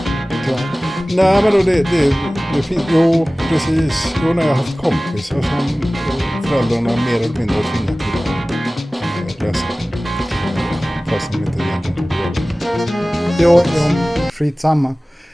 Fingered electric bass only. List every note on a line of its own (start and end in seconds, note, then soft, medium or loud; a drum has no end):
0.07 0.29 A#1 loud
0.32 0.54 A#2 medium
1.08 muted fingered electric bass stroke soft
1.21 1.44 F2 medium
1.59 1.71 A#1 medium
1.74 1.96 A#1 medium
2.11 2.23 F1 medium
2.36 3.15 A#1 medium
3.27 3.37 F1 medium
3.40 3.62 F2 medium
3.63 3.86 F1 medium
3.91 4.02 F1 medium
4.04 muted fingered electric bass stroke soft
4.16 4.38 A#1 loud
4.42 4.64 A#2 medium
5.18 muted fingered electric bass stroke soft
5.31 5.53 F2 medium
5.68 5.80 A#1 medium
5.83 6.05 A#1 medium
6.20 6.32 F1 medium
6.44 7.24 A#1 medium
7.34 7.46 F1 medium
7.49 7.71 F2 medium
7.74 7.97 F1 medium
8.00 8.12 F1 medium
8.13 muted fingered electric bass stroke soft
8.26 8.48 A#1 loud
8.50 8.73 A#2 medium
9.28 muted fingered electric bass stroke soft
9.41 9.64 F2 medium
9.80 9.91 A#1 medium
9.93 10.15 A#1 medium
10.31 10.43 F1 medium
10.56 11.35 A#1 medium
11.46 11.57 F1 medium
11.58 11.80 F2 medium
11.84 12.06 F1 medium
12.09 12.21 F1 medium
12.36 12.58 A#1 loud
12.73 13.14 A#2 medium
13.13 13.35 F2 medium
13.39 13.73 F2 medium
13.78 14.10 A#1 medium
14.15 14.27 A#1 medium